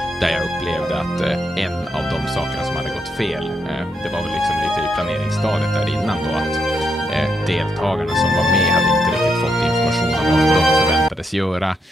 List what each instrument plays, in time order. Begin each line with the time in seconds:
Already playing: double bass section F1, cello section F2, viola section C5, violin section G#5 G#6
0.84 double bass section F1, cello section F2, violin section D#5 D#6
1.17 violin section F5 F6
1.86 double bass section C2, cello section C3, viola section E5, violin section G5 G6
2.22 viola section E5
2.57 viola section C5
2.92 double bass section F1, cello section F2, viola section A#4
3.27 viola section G#4
3.62 viola section A#4
3.95 double bass section G#1, cello section G#2, viola section C5, violin section G#5 G#6
4.32 viola section C#5
4.67 viola section D#5
5.01 double bass section G#1, cello section G#2, viola section C5, violin section D#5 D#6
5.37 violin section F5 F6
6.06 double bass section D#2, cello section D#2, viola section A#4, violin section G5 G6
6.40 viola section C5
6.74 viola section A#4
7.08 double bass section G#1, cello section G#2, viola section C5
7.43 viola section A#4
7.76 viola section G#4
8.09 double bass section F1, cello section F2, viola section C5, violin section A5 A6
8.44 viola section C#5
8.78 viola section C5
9.13 double bass section A#1, cello section A#2, viola section A#4, violin section D#5 D#6
9.47 violin section F5 F6
10.16 double bass section D#2, cello section D#3, viola section A#4, violin section G5 G6
10.52 viola section C5
10.87 viola section A#4